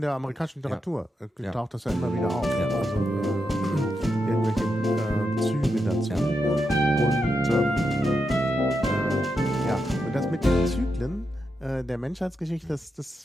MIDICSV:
0, 0, Header, 1, 5, 480
1, 0, Start_track
1, 0, Key_signature, -1, "major"
1, 0, Tempo, 534283
1, 1696, Time_signature, 2, 2, 24, 8
1, 11660, End_track
2, 0, Start_track
2, 0, Title_t, "Trumpet section"
2, 0, Program_c, 0, 61
2, 1696, Note_on_c, 0, 69, 65
2, 2143, Note_off_c, 0, 69, 0
2, 2180, Note_on_c, 0, 74, 90
2, 2625, Note_off_c, 0, 74, 0
2, 2659, Note_on_c, 0, 72, 73
2, 3373, Note_on_c, 0, 70, 74
2, 3378, Note_off_c, 0, 72, 0
2, 3615, Note_off_c, 0, 70, 0
2, 3617, Note_on_c, 0, 69, 75
2, 4095, Note_on_c, 0, 72, 81
2, 4097, Note_off_c, 0, 69, 0
2, 5295, Note_off_c, 0, 72, 0
2, 5536, Note_on_c, 0, 74, 95
2, 5982, Note_off_c, 0, 74, 0
2, 6016, Note_on_c, 0, 79, 107
2, 6462, Note_off_c, 0, 79, 0
2, 6494, Note_on_c, 0, 77, 92
2, 7214, Note_off_c, 0, 77, 0
2, 7214, Note_on_c, 0, 75, 102
2, 7454, Note_off_c, 0, 75, 0
2, 7456, Note_on_c, 0, 76, 92
2, 7901, Note_off_c, 0, 76, 0
2, 7936, Note_on_c, 0, 72, 96
2, 8381, Note_off_c, 0, 72, 0
2, 8415, Note_on_c, 0, 69, 88
2, 8861, Note_off_c, 0, 69, 0
2, 8890, Note_on_c, 0, 67, 70
2, 9372, Note_off_c, 0, 67, 0
2, 9372, Note_on_c, 0, 65, 74
2, 9573, Note_off_c, 0, 65, 0
2, 11660, End_track
3, 0, Start_track
3, 0, Title_t, "French horn section"
3, 0, Program_c, 1, 60
3, 1939, Note_on_c, 1, 57, 49
3, 1940, Note_on_c, 1, 60, 52
3, 1940, Note_on_c, 1, 65, 48
3, 2025, Note_off_c, 1, 57, 0
3, 2025, Note_off_c, 1, 60, 0
3, 2025, Note_off_c, 1, 65, 0
3, 2417, Note_on_c, 1, 60, 45
3, 2418, Note_on_c, 1, 57, 48
3, 2418, Note_on_c, 1, 65, 39
3, 2504, Note_off_c, 1, 60, 0
3, 2504, Note_off_c, 1, 65, 0
3, 2505, Note_off_c, 1, 57, 0
3, 2898, Note_on_c, 1, 58, 50
3, 2898, Note_on_c, 1, 64, 50
3, 2899, Note_on_c, 1, 60, 47
3, 2984, Note_off_c, 1, 58, 0
3, 2984, Note_off_c, 1, 64, 0
3, 2985, Note_off_c, 1, 60, 0
3, 3377, Note_on_c, 1, 64, 46
3, 3378, Note_on_c, 1, 58, 42
3, 3378, Note_on_c, 1, 60, 42
3, 3463, Note_off_c, 1, 64, 0
3, 3464, Note_off_c, 1, 58, 0
3, 3464, Note_off_c, 1, 60, 0
3, 3859, Note_on_c, 1, 60, 51
3, 3861, Note_on_c, 1, 65, 53
3, 3862, Note_on_c, 1, 57, 48
3, 3945, Note_off_c, 1, 60, 0
3, 3947, Note_off_c, 1, 57, 0
3, 3947, Note_off_c, 1, 65, 0
3, 4340, Note_on_c, 1, 60, 47
3, 4342, Note_on_c, 1, 57, 50
3, 4343, Note_on_c, 1, 65, 51
3, 4425, Note_off_c, 1, 60, 0
3, 4427, Note_off_c, 1, 57, 0
3, 4428, Note_off_c, 1, 65, 0
3, 4822, Note_on_c, 1, 60, 54
3, 4823, Note_on_c, 1, 65, 55
3, 4824, Note_on_c, 1, 57, 57
3, 4907, Note_off_c, 1, 60, 0
3, 4908, Note_off_c, 1, 57, 0
3, 4908, Note_off_c, 1, 65, 0
3, 5302, Note_on_c, 1, 57, 48
3, 5302, Note_on_c, 1, 65, 52
3, 5304, Note_on_c, 1, 60, 51
3, 5387, Note_off_c, 1, 57, 0
3, 5387, Note_off_c, 1, 65, 0
3, 5389, Note_off_c, 1, 60, 0
3, 5776, Note_on_c, 1, 65, 63
3, 5778, Note_on_c, 1, 53, 65
3, 5780, Note_on_c, 1, 58, 65
3, 5862, Note_off_c, 1, 65, 0
3, 5864, Note_off_c, 1, 53, 0
3, 5865, Note_off_c, 1, 58, 0
3, 6263, Note_on_c, 1, 53, 58
3, 6263, Note_on_c, 1, 58, 58
3, 6264, Note_on_c, 1, 65, 57
3, 6347, Note_off_c, 1, 53, 0
3, 6348, Note_off_c, 1, 58, 0
3, 6349, Note_off_c, 1, 65, 0
3, 6739, Note_on_c, 1, 53, 68
3, 6739, Note_on_c, 1, 59, 58
3, 6741, Note_on_c, 1, 65, 67
3, 6824, Note_off_c, 1, 59, 0
3, 6825, Note_off_c, 1, 53, 0
3, 6826, Note_off_c, 1, 65, 0
3, 7219, Note_on_c, 1, 59, 61
3, 7221, Note_on_c, 1, 53, 54
3, 7222, Note_on_c, 1, 65, 50
3, 7304, Note_off_c, 1, 59, 0
3, 7306, Note_off_c, 1, 53, 0
3, 7307, Note_off_c, 1, 65, 0
3, 7698, Note_on_c, 1, 55, 63
3, 7700, Note_on_c, 1, 58, 59
3, 7700, Note_on_c, 1, 60, 62
3, 7784, Note_off_c, 1, 55, 0
3, 7785, Note_off_c, 1, 58, 0
3, 7785, Note_off_c, 1, 60, 0
3, 8175, Note_on_c, 1, 55, 51
3, 8175, Note_on_c, 1, 60, 50
3, 8177, Note_on_c, 1, 58, 45
3, 8261, Note_off_c, 1, 55, 0
3, 8261, Note_off_c, 1, 60, 0
3, 8262, Note_off_c, 1, 58, 0
3, 8653, Note_on_c, 1, 60, 56
3, 8654, Note_on_c, 1, 58, 60
3, 8656, Note_on_c, 1, 55, 51
3, 8740, Note_off_c, 1, 60, 0
3, 8741, Note_off_c, 1, 58, 0
3, 8742, Note_off_c, 1, 55, 0
3, 9134, Note_on_c, 1, 58, 45
3, 9135, Note_on_c, 1, 55, 39
3, 9137, Note_on_c, 1, 60, 45
3, 9220, Note_off_c, 1, 58, 0
3, 9221, Note_off_c, 1, 55, 0
3, 9223, Note_off_c, 1, 60, 0
3, 9374, Note_on_c, 1, 53, 74
3, 9375, Note_on_c, 1, 57, 64
3, 9378, Note_on_c, 1, 60, 62
3, 9575, Note_off_c, 1, 53, 0
3, 9575, Note_off_c, 1, 57, 0
3, 9577, Note_off_c, 1, 60, 0
3, 11660, End_track
4, 0, Start_track
4, 0, Title_t, "Tuba"
4, 0, Program_c, 2, 58
4, 1696, Note_on_c, 2, 41, 58
4, 2096, Note_off_c, 2, 41, 0
4, 2172, Note_on_c, 2, 36, 56
4, 2574, Note_off_c, 2, 36, 0
4, 2656, Note_on_c, 2, 43, 68
4, 3056, Note_off_c, 2, 43, 0
4, 3137, Note_on_c, 2, 43, 64
4, 3537, Note_off_c, 2, 43, 0
4, 3620, Note_on_c, 2, 45, 71
4, 4018, Note_off_c, 2, 45, 0
4, 4099, Note_on_c, 2, 45, 67
4, 4498, Note_off_c, 2, 45, 0
4, 4575, Note_on_c, 2, 45, 66
4, 4975, Note_off_c, 2, 45, 0
4, 5059, Note_on_c, 2, 45, 72
4, 5457, Note_off_c, 2, 45, 0
4, 5538, Note_on_c, 2, 38, 71
4, 5936, Note_off_c, 2, 38, 0
4, 6020, Note_on_c, 2, 38, 85
4, 6417, Note_off_c, 2, 38, 0
4, 6498, Note_on_c, 2, 37, 81
4, 6896, Note_off_c, 2, 37, 0
4, 6977, Note_on_c, 2, 37, 76
4, 7375, Note_off_c, 2, 37, 0
4, 7456, Note_on_c, 2, 36, 69
4, 7855, Note_off_c, 2, 36, 0
4, 7941, Note_on_c, 2, 31, 74
4, 8298, Note_off_c, 2, 31, 0
4, 8417, Note_on_c, 2, 36, 69
4, 8815, Note_off_c, 2, 36, 0
4, 8898, Note_on_c, 2, 31, 64
4, 9296, Note_off_c, 2, 31, 0
4, 9379, Note_on_c, 2, 41, 72
4, 9578, Note_off_c, 2, 41, 0
4, 11660, End_track
5, 0, Start_track
5, 0, Title_t, "Drums"
5, 1698, Note_on_c, 9, 35, 69
5, 1698, Note_on_c, 9, 38, 64
5, 1698, Note_on_c, 9, 49, 41
5, 1788, Note_off_c, 9, 35, 0
5, 1788, Note_off_c, 9, 38, 0
5, 1788, Note_off_c, 9, 49, 0
5, 2059, Note_on_c, 9, 38, 49
5, 2149, Note_off_c, 9, 38, 0
5, 2178, Note_on_c, 9, 35, 66
5, 2178, Note_on_c, 9, 38, 76
5, 2268, Note_off_c, 9, 35, 0
5, 2268, Note_off_c, 9, 38, 0
5, 2418, Note_on_c, 9, 38, 41
5, 2508, Note_off_c, 9, 38, 0
5, 2538, Note_on_c, 9, 38, 51
5, 2628, Note_off_c, 9, 38, 0
5, 2658, Note_on_c, 9, 35, 73
5, 2747, Note_off_c, 9, 35, 0
5, 2898, Note_on_c, 9, 38, 48
5, 2988, Note_off_c, 9, 38, 0
5, 3139, Note_on_c, 9, 35, 71
5, 3139, Note_on_c, 9, 38, 76
5, 3229, Note_off_c, 9, 35, 0
5, 3229, Note_off_c, 9, 38, 0
5, 3262, Note_on_c, 9, 38, 48
5, 3352, Note_off_c, 9, 38, 0
5, 3381, Note_on_c, 9, 38, 46
5, 3471, Note_off_c, 9, 38, 0
5, 3619, Note_on_c, 9, 35, 78
5, 3619, Note_on_c, 9, 38, 67
5, 3709, Note_off_c, 9, 35, 0
5, 3709, Note_off_c, 9, 38, 0
5, 3982, Note_on_c, 9, 38, 47
5, 4072, Note_off_c, 9, 38, 0
5, 4103, Note_on_c, 9, 35, 73
5, 4103, Note_on_c, 9, 38, 73
5, 4192, Note_off_c, 9, 35, 0
5, 4192, Note_off_c, 9, 38, 0
5, 4342, Note_on_c, 9, 38, 50
5, 4431, Note_off_c, 9, 38, 0
5, 4462, Note_on_c, 9, 38, 50
5, 4552, Note_off_c, 9, 38, 0
5, 4582, Note_on_c, 9, 35, 69
5, 4672, Note_off_c, 9, 35, 0
5, 4823, Note_on_c, 9, 38, 49
5, 4913, Note_off_c, 9, 38, 0
5, 5059, Note_on_c, 9, 35, 76
5, 5059, Note_on_c, 9, 38, 73
5, 5149, Note_off_c, 9, 35, 0
5, 5149, Note_off_c, 9, 38, 0
5, 5177, Note_on_c, 9, 38, 47
5, 5267, Note_off_c, 9, 38, 0
5, 5297, Note_on_c, 9, 38, 41
5, 5387, Note_off_c, 9, 38, 0
5, 5538, Note_on_c, 9, 35, 72
5, 5538, Note_on_c, 9, 38, 67
5, 5538, Note_on_c, 9, 49, 27
5, 5628, Note_off_c, 9, 35, 0
5, 5628, Note_off_c, 9, 38, 0
5, 5628, Note_off_c, 9, 49, 0
5, 5897, Note_on_c, 9, 38, 46
5, 5987, Note_off_c, 9, 38, 0
5, 6017, Note_on_c, 9, 35, 75
5, 6017, Note_on_c, 9, 38, 76
5, 6107, Note_off_c, 9, 35, 0
5, 6107, Note_off_c, 9, 38, 0
5, 6257, Note_on_c, 9, 38, 46
5, 6347, Note_off_c, 9, 38, 0
5, 6380, Note_on_c, 9, 38, 51
5, 6470, Note_off_c, 9, 38, 0
5, 6498, Note_on_c, 9, 35, 69
5, 6588, Note_off_c, 9, 35, 0
5, 6737, Note_on_c, 9, 38, 50
5, 6827, Note_off_c, 9, 38, 0
5, 6976, Note_on_c, 9, 35, 78
5, 6976, Note_on_c, 9, 38, 75
5, 7066, Note_off_c, 9, 35, 0
5, 7066, Note_off_c, 9, 38, 0
5, 7096, Note_on_c, 9, 38, 47
5, 7186, Note_off_c, 9, 38, 0
5, 7217, Note_on_c, 9, 38, 47
5, 7307, Note_off_c, 9, 38, 0
5, 7456, Note_on_c, 9, 35, 73
5, 7456, Note_on_c, 9, 38, 68
5, 7546, Note_off_c, 9, 35, 0
5, 7546, Note_off_c, 9, 38, 0
5, 7815, Note_on_c, 9, 38, 47
5, 7905, Note_off_c, 9, 38, 0
5, 7935, Note_on_c, 9, 35, 72
5, 7935, Note_on_c, 9, 38, 83
5, 8025, Note_off_c, 9, 35, 0
5, 8025, Note_off_c, 9, 38, 0
5, 8172, Note_on_c, 9, 38, 51
5, 8262, Note_off_c, 9, 38, 0
5, 8292, Note_on_c, 9, 38, 54
5, 8382, Note_off_c, 9, 38, 0
5, 8413, Note_on_c, 9, 35, 69
5, 8413, Note_on_c, 9, 38, 58
5, 8503, Note_off_c, 9, 35, 0
5, 8503, Note_off_c, 9, 38, 0
5, 8891, Note_on_c, 9, 35, 72
5, 8891, Note_on_c, 9, 38, 76
5, 8981, Note_off_c, 9, 35, 0
5, 8981, Note_off_c, 9, 38, 0
5, 9374, Note_on_c, 9, 35, 77
5, 9374, Note_on_c, 9, 38, 78
5, 9374, Note_on_c, 9, 49, 66
5, 9464, Note_off_c, 9, 35, 0
5, 9464, Note_off_c, 9, 38, 0
5, 9464, Note_off_c, 9, 49, 0
5, 11660, End_track
0, 0, End_of_file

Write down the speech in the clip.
der amerikanischen Literatur ja. taucht das ja immer wieder auf. Also äh, irgendwelche äh, Bezüge dazu und ähm, äh, ja und das mit den Zyklen äh, der Menschheitsgeschichte, das, das